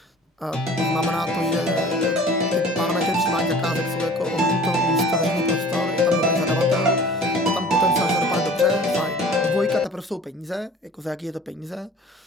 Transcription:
0.53 1.00 C3 medium
0.67 0.77 E5 medium
0.77 0.90 E3 medium
0.77 0.91 G3 medium
0.77 0.91 C4 medium
0.77 0.89 E4 medium
0.77 1.01 G5 medium
0.91 1.03 C4 soft
0.91 1.02 E4 medium
1.03 1.50 G2 medium
1.03 1.49 G5 medium
1.27 1.40 E3 medium
1.27 1.40 G3 medium
1.27 1.41 C4 medium
1.27 1.39 E4 medium
1.40 1.52 C4 soft
1.40 1.51 E4 medium
1.52 1.99 C3 medium
1.52 1.65 D5 medium
1.66 1.76 E5 medium
1.76 1.89 E3 medium
1.76 1.90 G3 medium
1.76 1.90 C4 medium
1.76 1.89 E4 medium
1.76 1.91 E5 medium
1.90 2.02 C4 soft
1.90 2.01 E4 medium
1.90 2.01 B4 medium
2.01 2.49 G2 medium
2.01 2.16 C5 medium
2.16 2.27 D5 medium
2.26 2.50 E3 medium
2.26 2.50 G3 medium
2.26 2.51 C4 medium
2.26 2.51 E4 medium
2.26 2.44 E5 medium
2.40 2.51 D5 medium
2.51 2.99 C3 medium
2.51 2.63 C5 medium
2.65 2.75 C5 medium
2.76 2.89 E3 medium
2.76 2.89 G3 medium
2.76 2.90 C4 medium
2.76 2.88 E4 medium
2.76 2.89 D5 medium
2.89 3.01 C4 soft
2.89 3.00 E4 medium
2.89 3.00 E5 medium
3.01 3.48 G2 medium
3.01 3.14 G5 medium
3.14 3.25 A5 medium
3.25 3.39 E3 medium
3.25 3.39 G3 medium
3.25 3.39 C4 medium
3.25 3.38 E4 medium
3.25 3.39 G5 medium
3.39 3.51 C4 soft
3.39 3.50 E4 medium
3.39 3.63 E5 medium
3.50 3.98 C3 medium
3.64 3.74 C5 medium
3.75 3.99 E3 medium
3.75 3.99 G3 medium
3.75 3.99 C4 medium
3.75 4.00 E4 medium
3.75 4.21 C5 medium
4.00 4.47 G2 medium
4.24 4.38 E3 medium
4.24 4.38 G3 medium
4.24 4.38 C4 medium
4.24 4.37 E4 medium
4.38 4.50 C4 soft
4.38 4.49 E4 medium
4.38 4.61 A5 loud
4.49 4.97 C3 medium
4.63 4.74 G5 medium
4.73 4.87 E3 medium
4.73 4.87 G3 medium
4.73 4.88 C4 medium
4.73 4.86 E4 medium
4.73 4.97 A5 medium
4.87 4.99 C4 soft
4.87 4.98 E4 medium
4.99 5.46 G2 medium
4.99 5.12 G5 loud
5.12 5.23 E5 medium
5.23 5.37 E3 medium
5.23 5.37 G3 medium
5.23 5.37 C4 medium
5.23 5.36 E4 medium
5.23 5.47 D5 medium
5.37 5.49 C4 medium
5.37 5.48 E4 medium
5.48 5.96 C3 medium
5.48 5.72 C5 medium
5.73 5.97 E3 medium
5.73 5.97 G3 medium
5.73 5.98 C4 medium
5.73 5.98 E4 medium
5.73 5.99 E5 medium
5.98 6.45 G2 medium
5.98 6.12 C5 medium
6.11 6.22 D5 medium
6.23 6.36 E3 medium
6.23 6.36 G3 medium
6.23 6.36 C4 medium
6.23 6.35 E4 medium
6.23 6.35 E5 medium
6.36 6.48 C4 soft
6.36 6.47 E4 medium
6.36 6.48 D5 medium
6.47 6.95 C3 medium
6.47 6.59 C5 medium
6.61 6.71 C5 medium
6.71 6.85 E3 medium
6.71 6.85 G3 medium
6.71 6.86 C4 medium
6.71 6.84 E4 medium
6.71 6.85 D5 medium
6.85 6.97 C4 soft
6.85 6.96 E4 soft
6.85 7.21 E5 medium
6.98 7.45 G2 medium
7.21 7.34 E3 medium
7.21 7.35 G3 medium
7.21 7.35 C4 medium
7.21 7.34 E4 medium
7.21 7.34 G5 loud
7.35 7.47 C4 soft
7.35 7.46 E4 medium
7.35 7.45 E5 loud
7.46 7.94 G2 medium
7.46 7.70 B5 loud
7.70 7.84 D3 medium
7.70 7.84 G3 soft
7.70 7.85 B3 medium
7.70 7.83 G4 medium
7.70 7.94 A5 medium
7.84 7.96 B3 soft
7.84 7.95 G4 medium
7.96 8.19 D3 medium
7.96 8.08 G5 loud
8.09 8.32 G5 loud
8.21 8.34 D3 medium
8.21 8.34 G3 medium
8.21 8.34 B3 medium
8.21 8.33 G4 medium
8.34 8.46 B3 medium
8.34 8.45 G4 medium
8.34 8.57 D5 loud
8.45 8.93 G2 medium
8.59 8.68 C5 medium
8.70 8.83 D3 medium
8.70 8.83 G3 medium
8.70 8.84 B3 medium
8.70 8.82 G4 medium
8.70 8.83 C5 medium
8.84 8.95 B3 medium
8.84 8.94 G4 medium
8.84 8.94 D5 medium
8.94 9.18 D3 medium
8.94 9.18 E5 loud
9.19 9.43 D3 medium
9.19 9.44 G3 medium
9.19 9.44 B3 medium
9.19 9.44 G4 medium
9.19 9.32 D5 medium
9.32 9.84 C5 medium
9.44 9.84 C3 medium
9.69 9.84 E3 soft
9.69 9.84 G3 medium
9.69 9.84 C4 medium
9.69 9.84 E4 medium

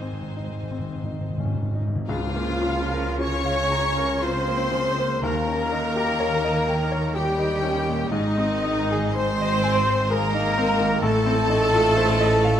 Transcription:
0.00 1.81 G#1 medium
0.00 1.82 G#2 soft
0.00 2.04 G#2 medium
0.00 0.11 G#2 soft
0.00 2.11 D#3 soft
0.00 0.57 C4 soft
0.00 0.22 D#4 soft
0.00 1.82 D#4 medium
0.00 1.00 C5 soft
0.00 1.52 C5 medium
0.00 1.82 C5 soft
0.00 1.01 D#5 soft
0.00 1.00 G#5 medium
0.12 0.20 G#2 soft
0.21 0.29 G#2 soft
0.30 0.38 G#2 soft
0.37 0.46 G#2 soft
0.37 0.91 D#4 soft
0.47 0.55 G#2 soft
0.56 0.61 G#2 soft
0.63 0.69 G#2 soft
0.71 0.78 G#2 medium
0.71 1.26 C4 soft
0.79 0.87 G#2 medium
0.88 0.94 G#2 medium
0.95 1.02 G#2 medium
1.03 1.10 G#2 medium
1.03 1.60 D#4 soft
1.12 1.19 G#2 medium
1.21 1.28 G#2 medium
1.30 1.36 G#2 medium
1.37 1.44 G#2 medium
1.37 1.74 C#4 soft
1.45 1.53 G#2 medium
1.55 1.61 G#2 medium
1.63 1.70 G#2 medium
1.71 1.79 G#2 medium
1.71 2.09 D#4 soft
1.80 1.86 G#2 medium
1.88 1.94 G#2 medium
1.96 2.03 G#2 medium
2.07 5.18 C#2 medium
2.07 5.19 C#2 medium
2.07 5.18 C#3 medium
2.07 3.16 F3 medium
2.07 3.16 F4 medium
2.07 3.17 F4 medium
2.07 3.21 F4 medium
2.07 3.16 F5 medium
2.07 3.17 F5 medium
2.07 tam-tam medium
2.36 2.81 A#3 medium
2.62 3.08 F4 medium
2.92 3.37 A#4 medium
3.19 4.22 C#4 loud
3.19 3.62 F4 medium
3.19 4.25 C#5 medium
3.19 4.23 C#5 loud
3.19 4.21 C#5 loud
3.19 4.23 C#5 loud
3.19 4.24 C#6 medium
3.19 4.23 C#6 loud
3.45 3.87 F5 medium
3.71 4.12 A#5 medium
3.97 4.37 A#4 medium
4.22 5.22 C4 medium
4.22 4.62 F4 medium
4.22 5.22 C5 loud
4.22 5.22 C5 medium
4.22 5.21 C5 medium
4.22 5.22 C6 loud
4.48 4.88 A#3 medium
4.72 5.12 C#3 medium
4.98 5.23 A#3 medium
5.21 8.07 D#2 medium
5.21 8.08 D#2 medium
5.21 8.07 D#3 medium
5.21 6.63 D#3 loud
5.21 7.10 A#3 loud
5.21 7.15 A#4 loud
5.21 7.14 A#4 loud
5.21 7.11 A#4 loud
5.21 7.16 A#5 loud
5.21 7.15 A#5 loud
5.47 5.86 C#4 medium
5.72 6.11 D#4 medium
5.96 6.34 G4 medium
6.20 6.58 C#5 medium
6.44 6.82 D#5 medium
6.68 7.05 G5 medium
6.92 7.29 C#5 medium
7.14 8.12 G3 medium
7.14 8.11 G4 medium
7.14 8.13 G4 medium
7.14 8.10 G4 medium
7.14 8.12 G4 medium
7.14 7.54 G4 medium
7.14 8.12 G5 loud
7.14 8.13 G5 loud
7.39 7.78 D#4 medium
7.63 8.02 C#4 medium
7.89 8.12 A#2 medium
8.10 10.98 G#1 medium
8.10 10.98 G#2 medium
8.10 8.97 D#3 medium
8.10 9.13 D#4 loud
8.10 9.15 D#4 medium
8.10 8.85 D#4 medium
8.10 9.14 D#4 loud
8.10 9.13 D#5 loud
8.10 8.85 D#5 medium
8.38 8.80 C4 medium
8.65 9.06 D#4 medium
8.91 9.31 G#4 medium
9.14 10.08 C4 loud
9.14 10.10 C5 loud
9.14 9.55 C5 medium
9.14 10.11 C5 loud
9.14 10.13 C5 loud
9.14 10.09 C5 loud
9.14 10.11 C6 loud
9.14 10.15 C6 loud
9.41 9.79 D#5 medium
9.64 10.01 G#5 medium
9.89 10.25 C5 medium
10.10 11.03 A#3 loud
10.10 10.47 G#4 medium
10.10 11.00 A#4 loud
10.10 11.02 A#4 loud
10.10 11.03 A#4 loud
10.10 11.01 A#5 loud
10.10 11.07 A#5 loud
10.34 10.70 D#4 medium
10.58 10.94 C4 medium
10.79 11.02 D#3 medium
11.02 12.60 A1 loud
11.02 12.60 A2 medium
11.02 12.60 A3 loud
11.02 12.60 A4 loud
11.02 12.60 A5 loud
11.26 11.64 C4 medium
11.50 11.88 D#4 medium
11.74 12.12 F4 medium
11.97 12.35 C5 medium
12.20 12.58 D#5 medium
12.44 12.60 F5 medium

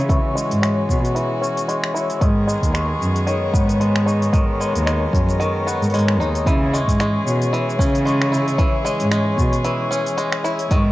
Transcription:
0.00 0.33 C#3 medium
0.00 2.18 E3 medium
0.00 0.35 G#3 medium
0.00 10.67 G#3 medium
0.00 1.40 C#4 soft
0.00 2.17 C#4 medium
0.00 1.93 E4 medium
0.00 0.61 C#5 medium
0.00 0.09 C#6 medium
0.09 1.14 E3 medium
0.09 2.20 F#4 medium
0.09 0.34 C#6 medium
0.09 kick loud
0.09 open hi-hat soft
0.09 shaker soft
0.35 0.62 G#3 medium
0.35 shaker medium
0.51 0.86 G#2 medium
0.51 open hi-hat medium
0.61 1.68 G#3 medium
0.61 0.87 C#5 medium
0.61 finger snap medium
0.61 open hi-hat soft
0.61 shaker soft
0.89 1.01 B2 medium
0.89 kick medium
0.89 shaker medium
1.05 open hi-hat soft
1.05 shaker soft
1.15 2.21 E3 medium
1.15 open hi-hat soft
1.15 shaker soft
1.42 2.27 C#4 medium
1.42 1.67 C#6 medium
1.42 shaker medium
1.57 open hi-hat soft
1.57 shaker soft
1.68 2.47 G#3 medium
1.68 open hi-hat soft
1.68 shaker soft
1.84 finger snap medium
1.94 2.27 E4 medium
1.94 2.21 C#5 medium
1.94 shaker medium
2.10 open hi-hat medium
2.10 shaker soft
2.21 2.59 G#2 medium
2.21 3.25 D#3 medium
2.21 6.43 D#3 medium
2.21 6.43 B3 medium
2.21 4.32 G#4 medium
2.21 kick loud
2.21 open hi-hat soft
2.21 shaker soft
2.47 2.73 G#3 medium
2.47 shaker medium
2.62 2.98 D#2 medium
2.62 kick soft
2.62 open hi-hat soft
2.62 shaker soft
2.74 3.80 G#3 medium
2.74 3.00 C#6 medium
2.74 finger snap medium
2.74 open hi-hat soft
2.74 shaker soft
3.01 3.14 F#2 medium
3.01 shaker medium
3.16 open hi-hat soft
3.16 shaker soft
3.27 4.32 D#3 medium
3.27 3.53 C#5 medium
3.27 open hi-hat soft
3.27 shaker soft
3.53 4.57 G#2 medium
3.53 5.66 B3 medium
3.53 kick medium
3.53 shaker medium
3.69 open hi-hat soft
3.69 shaker soft
3.80 4.60 G#3 medium
3.80 open hi-hat soft
3.80 shaker soft
3.96 finger snap medium
4.06 6.19 D#4 medium
4.06 4.33 C#6 medium
4.06 shaker medium
4.22 open hi-hat medium
4.22 shaker soft
4.33 5.39 D#3 medium
4.33 6.44 A#4 medium
4.33 kick loud
4.33 open hi-hat soft
4.33 shaker soft
4.60 4.86 G#3 medium
4.60 4.86 C#5 medium
4.60 shaker medium
4.75 5.10 D#2 medium
4.75 open hi-hat soft
4.75 shaker soft
4.86 5.93 G#3 medium
4.86 finger snap medium
4.86 open hi-hat soft
4.86 shaker soft
5.13 5.26 F#2 medium
5.13 kick loud
5.13 shaker medium
5.29 open hi-hat soft
5.29 shaker soft
5.40 6.46 D#3 medium
5.40 5.66 C#6 medium
5.40 open hi-hat soft
5.40 shaker soft
5.67 6.53 B3 medium
5.67 shaker medium
5.82 5.91 G#2 medium
5.82 open hi-hat soft
5.82 shaker soft
5.90 6.21 G#2 medium
5.90 6.73 G#3 medium
5.90 6.10 C#5 medium
5.90 open hi-hat soft
5.94 open hi-hat soft
5.94 shaker soft
5.99 open hi-hat soft
6.08 finger snap medium
6.19 6.32 D#2 medium
6.19 6.53 D#4 medium
6.19 shaker medium
6.35 open hi-hat soft
6.35 shaker soft
6.46 6.84 C#3 medium
6.46 7.52 E3 medium
6.46 10.68 E3 medium
6.46 10.67 C#4 medium
6.46 10.91 G#4 medium
6.46 kick loud
6.46 open hi-hat soft
6.46 shaker soft
6.73 7.00 G#3 medium
6.73 6.98 C#6 medium
6.73 shaker medium
6.88 7.23 G#2 medium
6.88 kick medium
6.88 open hi-hat medium
6.88 shaker soft
7.00 8.05 G#3 medium
7.00 finger snap medium
7.00 open hi-hat soft
7.00 shaker soft
7.25 7.38 B2 medium
7.25 7.51 C#5 medium
7.25 shaker medium
7.42 open hi-hat soft
7.42 shaker soft
7.53 8.57 E3 medium
7.53 open hi-hat soft
7.70 shaker soft
7.79 8.82 C#3 medium
7.79 9.89 C#4 medium
7.79 kick medium
7.79 shaker medium
7.95 open hi-hat soft
7.95 shaker soft
8.05 8.84 G#3 medium
8.05 8.31 C#6 medium
8.05 open hi-hat soft
8.05 shaker soft
8.22 finger snap medium
8.32 10.43 E4 medium
8.32 shaker medium
8.48 open hi-hat soft
8.48 shaker soft
8.57 9.63 E3 medium
8.57 8.84 C#5 medium
8.57 kick loud
8.57 open hi-hat soft
8.57 shaker soft
8.85 9.11 G#3 medium
8.85 shaker medium
9.00 9.35 G#2 medium
9.00 open hi-hat soft
9.00 shaker soft
9.11 10.17 G#3 medium
9.11 finger snap medium
9.11 open hi-hat soft
9.11 shaker soft
9.37 9.51 B2 medium
9.37 9.63 C#6 medium
9.37 kick medium
9.37 shaker medium
9.53 open hi-hat medium
9.53 shaker soft
9.64 10.71 E3 medium
9.64 open hi-hat soft
9.64 shaker soft
9.91 10.77 C#4 medium
9.91 10.17 C#5 medium
9.91 shaker medium
10.06 open hi-hat soft
10.06 shaker soft
10.17 10.91 G#3 medium
10.17 open hi-hat soft
10.17 shaker soft
10.32 finger snap medium
10.44 10.77 E4 medium
10.44 shaker medium
10.59 open hi-hat medium
10.59 shaker soft
10.70 10.91 G#2 medium
10.70 10.91 D#3 medium
10.70 10.91 G#3 medium
10.70 10.91 B3 medium
10.70 10.91 C#6 medium
10.70 kick loud
10.70 open hi-hat soft
10.70 shaker soft

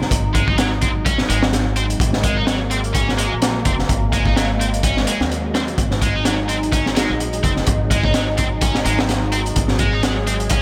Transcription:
0.00 10.61 F#3 medium
0.00 10.61 G#3 medium
0.00 1.99 D#4 medium
0.00 snare soft
0.11 1.26 G#1 medium
0.11 kick loud
0.11 closed hi-hat medium
0.35 0.47 G#3 medium
0.35 kick medium
0.35 closed hi-hat medium
0.47 0.55 D#4 medium
0.47 kick medium
0.58 0.67 F#3 medium
0.58 snare loud
0.58 closed hi-hat medium
0.81 0.87 C4 medium
0.81 kick medium
0.81 closed hi-hat medium
1.05 1.18 C#4 medium
1.05 kick loud
1.05 closed hi-hat medium
1.18 snare medium
1.29 1.97 G#1 medium
1.29 1.42 G#3 medium
1.29 closed hi-hat medium
1.43 snare loud
1.53 snare loud
1.53 closed hi-hat medium
1.76 1.82 C4 medium
1.76 closed hi-hat medium
1.90 closed hi-hat soft
2.00 3.27 G#1 loud
2.00 5.77 A#3 medium
2.00 kick loud
2.00 closed hi-hat medium
2.13 snare medium
2.23 2.36 G#3 medium
2.23 kick loud
2.23 closed hi-hat medium
2.37 2.44 D#4 medium
2.47 2.56 F#3 medium
2.47 snare loud
2.47 closed hi-hat medium
2.71 2.76 C4 medium
2.71 closed hi-hat medium
2.84 closed hi-hat soft
2.95 3.07 C#4 medium
2.95 kick loud
2.95 closed hi-hat medium
3.09 snare soft
3.18 3.31 G#3 medium
3.18 closed hi-hat medium
3.32 3.62 A#1 medium
3.42 snare loud
3.42 closed hi-hat medium
3.65 3.85 F#1 medium
3.65 3.71 C4 medium
3.65 kick medium
3.65 closed hi-hat medium
3.79 snare soft
3.89 5.04 G#1 medium
3.89 kick loud
3.89 closed hi-hat medium
4.12 4.25 G#3 medium
4.12 kick medium
4.12 closed hi-hat medium
4.26 4.33 D#4 medium
4.26 kick medium
4.36 4.45 F#3 medium
4.36 snare loud
4.36 closed hi-hat medium
4.60 4.65 C4 medium
4.60 closed hi-hat medium
4.74 closed hi-hat soft
4.83 4.96 C#4 medium
4.83 kick loud
4.83 closed hi-hat medium
4.97 snare soft
5.07 5.20 G#3 medium
5.07 closed hi-hat medium
5.20 5.75 D#2 medium
5.20 snare loud
5.31 closed hi-hat medium
5.55 5.60 C4 medium
5.55 snare loud
5.55 closed hi-hat medium
5.68 closed hi-hat soft
5.78 7.05 G#1 medium
5.78 9.55 D#4 medium
5.78 kick loud
5.78 closed hi-hat medium
5.91 snare soft
6.02 6.14 G#3 medium
6.02 kick medium
6.02 closed hi-hat medium
6.15 6.22 D#4 medium
6.25 6.34 F#3 medium
6.25 snare loud
6.25 closed hi-hat medium
6.49 6.54 C4 medium
6.49 closed hi-hat medium
6.63 closed hi-hat soft
6.72 6.85 C#4 medium
6.72 kick loud
6.72 closed hi-hat medium
6.86 snare soft
6.96 7.09 G#3 medium
6.96 snare loud
6.96 closed hi-hat medium
7.09 7.40 A#1 medium
7.20 closed hi-hat medium
7.33 closed hi-hat soft
7.43 7.63 F#1 medium
7.43 7.49 C4 medium
7.43 kick medium
7.43 closed hi-hat medium
7.57 snare soft
7.66 8.82 G#1 loud
7.66 kick loud
7.66 closed hi-hat medium
7.91 8.03 G#3 medium
7.91 kick medium
7.91 closed hi-hat medium
8.04 8.11 D#4 medium
8.04 kick medium
8.14 8.23 F#3 medium
8.14 snare loud
8.14 closed hi-hat medium
8.38 8.43 C4 medium
8.38 kick medium
8.38 closed hi-hat medium
8.61 8.74 C#4 medium
8.61 kick loud
8.61 closed hi-hat medium
8.75 snare soft
8.85 9.53 G#1 medium
8.85 8.98 G#3 medium
8.85 closed hi-hat medium
8.99 snare loud
9.09 snare loud
9.09 closed hi-hat medium
9.32 9.38 C4 medium
9.32 closed hi-hat medium
9.46 closed hi-hat soft
9.56 10.61 G#1 medium
9.56 10.61 G#4 medium
9.56 kick loud
9.56 closed hi-hat medium
9.68 snare medium
9.79 9.92 G#3 medium
9.79 kick medium
9.79 closed hi-hat medium
9.93 10.00 D#4 medium
10.03 10.12 F#3 medium
10.03 snare loud
10.03 closed hi-hat medium
10.27 10.32 C4 medium
10.27 closed hi-hat medium
10.40 closed hi-hat soft
10.49 10.61 C#4 medium
10.49 kick loud
10.49 closed hi-hat medium

